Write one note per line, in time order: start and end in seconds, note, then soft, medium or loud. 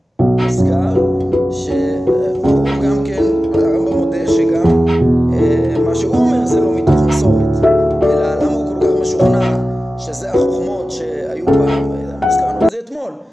0.19 2.39 B1 soft
0.58 1.17 F#2 soft
0.95 1.28 F#4 soft
0.95 1.28 B4 soft
1.32 1.66 F#4 soft
1.32 1.66 B4 soft
1.70 2.29 C#4 soft
2.07 2.40 F#4 soft
2.07 2.40 B4 soft
2.44 4.60 C#2 soft
2.80 3.39 C#3 soft
3.17 3.50 E4 soft
3.17 3.50 A4 soft
3.54 3.87 E4 soft
3.54 3.87 A4 soft
3.91 4.50 C#4 soft
4.28 4.61 E4 soft
4.28 4.61 A4 soft
4.64 6.83 E2 soft
5.01 5.60 B2 soft
5.38 5.71 E4 soft
5.38 5.72 A4 soft
5.75 6.09 E4 soft
5.75 6.09 A4 soft
6.13 6.72 B3 soft
6.50 6.83 E4 soft
6.50 6.84 A4 soft
6.87 9.16 D2 soft
7.25 7.87 A2 soft
7.62 7.98 F#4 soft
7.62 7.98 A4 soft
7.62 7.99 E5 medium
8.01 8.36 F#4 soft
8.01 8.37 A4 soft
8.01 9.16 D5 soft
8.41 9.04 D4 soft
8.81 9.16 F#4 soft
8.81 9.16 A4 soft
9.19 10.31 B1 soft
9.19 10.30 C#5 soft
10.34 11.44 C#4 soft
10.34 11.44 F#4 soft
10.34 11.44 B4 soft
11.47 12.56 C#2 soft
11.47 12.19 A4 soft
12.22 12.57 F#5 medium
12.60 12.69 A3 soft
12.60 12.69 E4 soft
12.60 12.69 A4 soft
12.60 12.69 E5 soft